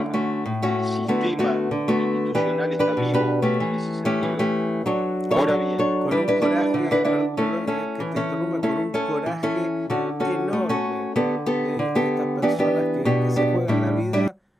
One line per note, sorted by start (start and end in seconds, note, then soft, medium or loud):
0.00 0.42 D3 medium
0.14 0.43 A3 medium
0.14 0.43 C#4 soft
0.14 0.43 F#4 soft
0.46 1.05 A2 medium
0.62 1.04 A3 medium
0.62 1.04 C#4 medium
0.62 1.04 F#4 medium
1.08 1.68 D3 medium
1.08 1.27 A3 medium
1.08 1.27 B3 medium
1.08 1.27 F#4 medium
1.39 1.69 A3 medium
1.39 1.69 B3 medium
1.39 1.69 F#4 medium
1.71 2.31 D3 medium
1.88 2.30 A3 medium
1.88 2.30 B3 medium
1.88 2.30 F#4 medium
2.35 2.94 E3 medium
2.35 2.76 D4 medium
2.35 2.77 G4 medium
2.35 2.77 B4 medium
2.79 3.07 D4 medium
2.79 3.07 G4 medium
2.79 3.07 B4 medium
2.97 3.57 B2 medium
3.14 3.40 D4 medium
3.14 3.40 G4 medium
3.14 3.40 B4 medium
3.42 4.01 A3 medium
3.42 4.01 C#4 soft
3.42 4.01 G4 medium
3.60 4.20 E3 medium
4.05 4.33 A3 medium
4.05 4.33 C#4 medium
4.05 4.33 G4 medium
4.23 4.83 E3 medium
4.39 4.81 A3 medium
4.39 4.81 C#4 medium
4.39 4.81 G4 medium
4.86 5.46 F#3 medium
4.86 5.28 D4 medium
4.86 5.28 A4 medium
4.86 5.28 C#5 medium
5.31 5.74 D4 medium
5.31 5.74 A4 medium
5.31 5.74 C#5 medium
5.48 6.08 F#3 medium
5.79 6.08 D4 medium
5.79 6.09 A4 medium
5.79 6.09 C#5 medium
6.11 6.71 G3 medium
6.11 6.22 D4 soft
6.11 6.22 E4 medium
6.11 6.22 B4 medium
6.28 6.38 D4 medium
6.28 6.39 E4 medium
6.28 6.39 B4 medium
6.42 6.85 D4 medium
6.42 6.85 E4 medium
6.42 6.85 B4 medium
6.74 7.34 D3 medium
6.91 7.01 D4 medium
6.91 7.02 E4 medium
6.91 7.02 B4 medium
7.05 7.24 D4 medium
7.05 7.24 E4 medium
7.05 7.24 B4 medium
7.37 7.97 A3 medium
7.37 7.64 C#4 soft
7.37 7.64 E4 medium
7.37 7.64 A4 medium
7.67 8.11 C#4 soft
7.67 8.11 E4 medium
7.67 8.11 A4 medium
8.00 8.60 E3 medium
8.16 8.59 C#4 medium
8.16 8.59 E4 medium
8.16 8.59 A4 medium
8.63 9.23 A3 medium
8.63 8.82 C#4 soft
8.63 8.82 E4 medium
8.63 8.82 A4 medium
8.94 9.24 C#4 medium
8.94 9.24 E4 medium
8.94 9.25 A4 medium
9.26 9.86 E3 medium
9.43 9.85 C#4 medium
9.43 9.85 E4 medium
9.43 9.85 A4 medium
9.90 10.50 D3 medium
9.90 10.08 C#4 soft
9.90 10.08 F#4 soft
9.90 10.09 A4 medium
10.20 10.63 C#4 soft
10.20 10.63 F#4 soft
10.20 10.63 A4 medium
10.53 11.13 A3 medium
10.69 11.11 C#4 medium
10.69 11.11 F#4 medium
10.69 11.12 A4 medium
11.16 11.76 D3 medium
11.16 11.34 B3 medium
11.16 11.35 G4 medium
11.16 11.35 A4 medium
11.46 11.77 B3 medium
11.46 11.77 G4 medium
11.46 11.77 A4 medium
11.79 12.39 D3 medium
11.95 12.37 B3 medium
11.95 12.38 G4 medium
11.95 12.38 A4 medium
12.42 13.02 E3 medium
12.42 12.52 B3 soft
12.42 12.52 D4 medium
12.42 12.52 G4 medium
12.59 13.01 B3 medium
12.59 13.01 D4 medium
12.59 13.01 G4 medium
13.05 13.65 B2 medium
13.05 13.32 B3 medium
13.05 13.32 D4 soft
13.05 13.32 G4 medium
13.36 13.55 B3 medium
13.36 13.55 D4 medium
13.36 13.55 G4 medium
13.68 14.28 A2 medium
13.68 13.98 G3 medium
13.68 13.98 D4 medium
13.68 13.98 E4 medium
14.13 14.28 G3 medium
14.13 14.28 D4 medium
14.13 14.28 E4 medium